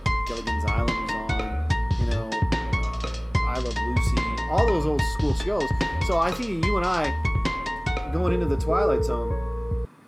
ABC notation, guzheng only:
X:1
M:4/4
L:1/8
Q:1/4=146
K:Bbm
V:1 name="Guzheng"
c'2 b d' c' b g z | b2 =a b b d'3 | c'2 b d' c' b b z | b2 =a b b d'3 |
c'2 b d' c' b g z | B2 =A B B d3 |]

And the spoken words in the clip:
gilligan's island was on you know uh, i love lucy all those old school shows so i think you and i going into the twilight zone